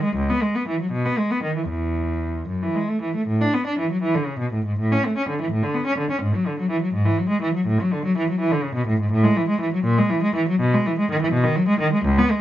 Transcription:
0.03 G#3
0.16 C#2
0.30 B3
0.42 G#3
0.55 B3
0.68 E3
0.81 F#3
0.92 B2
1.05 B3
1.18 G#3
1.31 B3
1.43 D#3
1.57 E3
1.69 E2
2.48 F#2
2.63 E3
2.75 G#3
2.89 A3
3.02 E3
3.15 A3
3.27 A2
3.41 D4
3.54 B3
3.67 D4
3.79 E3
3.91 F#3
4.02 E3
4.15 D3
4.26 C#3
4.39 B2
4.53 A2
4.66 G#2
4.79 A2
4.92 C#4
5.06 A3
5.17 C#4
5.29 D3
5.41 E3
5.52 A2
5.63 D3
5.74 B3
5.87 C#4
5.98 D3
6.11 C#4
6.22 G#2
6.35 F#3
6.47 D3
6.59 F#3
6.71 E3
6.82 F#3
6.94 G#2
7.05 E3
7.18 F#3
7.29 G#3
7.42 E3
7.54 F#3
7.67 A2
7.81 F#3
7.93 D3
8.05 F#3
8.17 E3
8.30 F#3
8.40 E3
8.52 D3
8.63 C#3
8.75 B2
8.87 A2
9.01 G#2
9.12 A2
9.24 G#3
9.37 E3
9.49 G#3
9.61 E3
9.73 F#3
9.84 A#2
9.98 G#3
10.10 E3
10.23 G#3
10.35 E3
10.48 F#3
10.60 B2
10.74 G#3
10.87 E3
10.98 G#3
11.11 D#3
11.22 E3
11.32 B2
11.44 D#3
11.56 F#3
11.68 G#3
11.80 D#3
11.93 G#3
12.05 C#2
12.18 B3
12.31 G#3

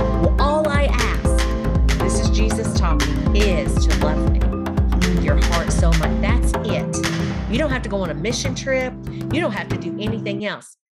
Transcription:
Already playing: C3 G3 A3 C4
0.00 A1 A3 E4 G4 C5, muted conga
0.14 E4, djembe tone
0.23 kick, high conga
0.39 A1 G3, muted conga, djembe tone, low conga
0.50 E4
0.65 djembe slap
0.74 G3, kick, muted conga, djembe tone, high conga
0.89 A1, djembe slap
1.00 A4, clap, djembe tone, high conga
1.14 muted conga
1.25 A1 A3 E4 G4 C5, kick, djembe tone, low conga
1.39 A3, clap
1.51 muted conga
1.64 A1 E3, high conga, djembe tone, low conga
1.75 kick
1.89 E3, clap, djembe tone
2.00 A1 A3 E4 G4 C5, djembe slap, muted conga, high conga, low conga
2.14 djembe tone
2.26 E4, kick
2.39 A1, muted conga, high conga
2.50 A3, djembe slap, djembe tone
2.65 E3, low conga
2.75 kick, muted conga, djembe tone, high conga
2.90 A1 D4
3.01 clap, djembe tone, high conga
3.16 E3, muted conga
3.26 A1 A3 E4 G4 C5, kick
3.41 clap, djembe tone
3.52 E4, muted conga
3.66 A1, high conga, djembe tone
3.77 E4, kick
3.91 G3, clap, djembe tone
4.01 A1 A3 E4 G4 C5, djembe slap, muted conga, high conga
4.17 E4
4.27 kick, djembe tone, high conga
4.41 A1 G3, muted conga, low conga
4.52 E4, djembe tone
4.66 djembe slap
4.77 G3, kick, muted conga, djembe tone, high conga
4.92 A1, djembe slap
5.03 A4, clap, high conga
5.17 muted conga, djembe tone
5.28 A1 A3 E4 G4 C5, kick, low conga
5.42 A3, clap, djembe tone
5.53 clap, muted conga
5.67 A1 E3, djembe tone, high conga, low conga
5.78 kick
5.93 E3, clap
6.03 A1 A3 E4 G4 C5, muted conga, djembe slap, high conga, djembe tone, low conga
6.29 E4, kick, high tom, djembe tone
6.43 A1, high tom, muted conga, high conga
6.54 E3 A3 E4 G4 C5, djembe slap, djembe tone
6.69 E3 A3 E4 G4 C5, mid tom, low conga
6.79 mid tom, muted conga, high conga
6.94 E4, djembe tone
7.04 E3, clap, mid tom, high conga
7.19 G3, mid tom, muted conga, djembe tone
7.30 C3 G3 A3 E4, impact
7.56 muted conga
7.70 high conga
8.05 muted conga, high conga
8.30 high conga
8.45 muted conga, low conga
8.81 muted conga, high conga
9.07 high conga
9.21 muted conga
9.31 low conga
9.57 muted conga
9.70 high conga, low conga
10.06 muted conga, high conga, low conga

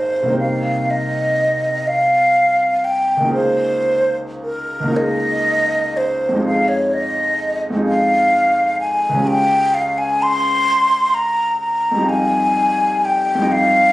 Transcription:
Already playing: G#1 A#3 D#4 G#4 C5
0.23 C2 A#3
0.30 D#4 G4
0.37 C5 F5
0.90 D#5
1.87 F5
2.84 G5
3.17 C#2 A#3
3.24 D#4 F4
3.31 G#4 C5
4.43 A#4
4.80 C#2 A#3
4.88 D#4 F4
4.95 G#4 D#5
5.97 C5
6.29 F2 G#3
6.36 D#4 F4
6.43 G#4 F5
6.68 C#5
6.94 D#5
7.70 F2 G#3
7.77 D#4 F4
7.84 G#4 F5
8.80 G#5
9.09 C#2 G#3
9.16 C#4 F4
9.23 G4 G5
9.74 F5
9.98 G#5
10.23 C6
11.14 A#5
11.60 A#5
11.91 F2 G3
11.98 D#4 F4
12.05 G4 G#5
13.05 G5
13.35 F2 G3
13.42 D#4 F4
13.49 G4 F5

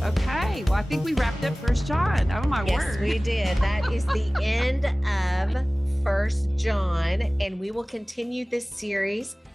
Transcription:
0.04 D#2, closed hi-hat
0.17 D#2, kick, snare
0.42 C#2, closed hi-hat
0.54 closed hi-hat
0.67 D#2, kick, closed hi-hat
0.92 D#3, closed hi-hat
1.05 closed hi-hat
1.17 D#2, kick, snare
1.42 D#3, closed hi-hat
1.55 closed hi-hat
1.68 D#2, kick, high tom
1.80 high tom
1.93 D#2, mid tom
2.06 D#2, mid tom
2.18 D#2, kick, mid tom
2.31 mid tom
2.43 C2, floor tom
2.56 floor tom
2.69 C#2, kick, ride
3.44 snare
3.57 kick

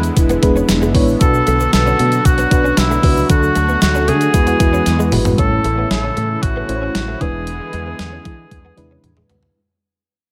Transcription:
Already playing: D3 E3 G#3 B3 D4 E4 B4
0.03 closed hi-hat, shaker
0.17 E1 E4, kick, closed hi-hat, shaker
0.29 B3, closed hi-hat, shaker
0.42 E1 G#3 B3 D4 E4 G#4 B4, muted clean electric guitar stroke, kick, closed hi-hat, shaker
0.56 C#4, shaker
0.69 E1, muted clean electric guitar stroke, snare, closed hi-hat, tambourine, shaker
0.82 G#3, shaker
0.94 A1 G#3 B3 D4 E4 C#5, kick, open hi-hat
1.08 shaker
1.20 B1 B2 F#3 D4 F#4 A4 B4, kick, closed hi-hat, shaker
1.34 muted clean electric guitar stroke, shaker
1.47 B1 A3, closed hi-hat, shaker
1.60 B3, shaker
1.73 B1 A4, muted clean electric guitar stroke, snare, closed hi-hat, tambourine, shaker
1.86 C#4, shaker
1.99 B2 A3, closed hi-hat
2.12 closed hi-hat, shaker
2.25 B1 F#4, kick, closed hi-hat, shaker
2.38 B3, closed hi-hat, shaker
2.51 B1 D4 F#4 B4, muted clean electric guitar stroke, kick, closed hi-hat, shaker
2.64 C#4, shaker
2.77 B1 E4, muted clean electric guitar stroke, snare, closed hi-hat, tambourine, shaker
2.90 A3, shaker
3.03 C#2 B3 D4 F#4 B4, kick, open hi-hat
3.17 shaker
3.29 D2 D3 A3 D4 F#4 A4, kick, closed hi-hat, shaker
3.43 muted clean electric guitar stroke, shaker
3.55 D2 A3, closed hi-hat, shaker
3.69 B3, shaker
3.81 D2 F#4, muted clean electric guitar stroke, snare, closed hi-hat, tambourine, shaker
3.95 C#4, shaker
4.08 D3 A3 G#4, closed hi-hat, shaker
4.21 closed hi-hat, shaker
4.34 E2 E3 G#3 B3 E4 F#4 B4, kick, closed hi-hat, shaker
4.47 B3, closed hi-hat, shaker
4.60 E2 G#3 B3 E4 F#4 B4, muted clean electric guitar stroke, kick, closed hi-hat, shaker
4.73 C#4, shaker
4.86 E2 B3, muted clean electric guitar stroke, snare, closed hi-hat, shaker
4.99 G#3, shaker
5.12 G#1 G#3 B3 E4 F#4 B4, mid tom, open hi-hat, shaker
5.25 floor tom, shaker
5.38 A1 A2 C#3 E3 A3 C#4 E4 A4 C#5, kick, closed hi-hat
5.52 muted clean electric guitar stroke
5.64 A1 A3, closed hi-hat
5.78 B3
5.91 A1 A4, muted clean electric guitar stroke, snare, closed hi-hat
6.04 C#4
6.17 A2 A3, closed hi-hat
6.42 A1 F#4, kick, closed hi-hat
6.56 B3
6.68 A1 A3 C#4 E4 C5, muted clean electric guitar stroke, closed hi-hat
6.76 C#5
6.82 C#4
6.95 A1, muted clean electric guitar stroke, snare, closed hi-hat
7.08 A3
7.20 E1 D3 E3 G#3 B3 D4 E4 G#4 B4, kick, closed hi-hat
7.47 closed hi-hat
7.60 muted clean electric guitar stroke
7.73 E2 G#3, closed hi-hat
7.86 B3
7.99 E2, muted clean electric guitar stroke, snare, closed hi-hat
8.12 C#4
8.25 E3 G#3, kick, closed hi-hat
8.51 E2, kick, closed hi-hat, high tom
8.65 B3
8.77 E2 G#3 D4 E4 B4, muted clean electric guitar stroke, closed hi-hat, mid tom
8.91 C#4
9.04 E2, muted clean electric guitar stroke, closed hi-hat, mid tom
9.17 G#3, mid tom
9.29 D2 B3, closed hi-hat, floor tom
9.43 floor tom

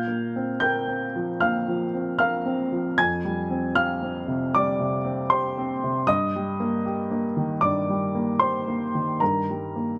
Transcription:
Already playing: A#2 F5 F6
0.08 A#3
0.36 C4
0.60 A#4 G5 G6
0.88 C4
1.16 F3
1.40 A#3 F5 F6
1.68 F3
1.94 C4
2.19 A#4 F5 F6
2.46 C4
2.72 F3
2.98 F2 G#5 G#6
3.25 G3
3.50 C4
3.75 G4 F5 F6
4.03 C4
4.28 C3
4.55 G3 D5 D6
4.80 C3
5.05 C4
5.30 G4 C5 C6
5.58 C4
5.84 C3
6.07 G2 D#5 D#6
6.36 G3
6.60 A#3
6.86 G4
7.11 A#3
7.37 D#3
7.61 G2 D5 D6
7.90 G3
8.15 A#3
8.39 G4 C5 C6
8.68 A#3
8.95 D#3
9.20 G2 A#4 A#5
9.50 G3
9.76 A#3

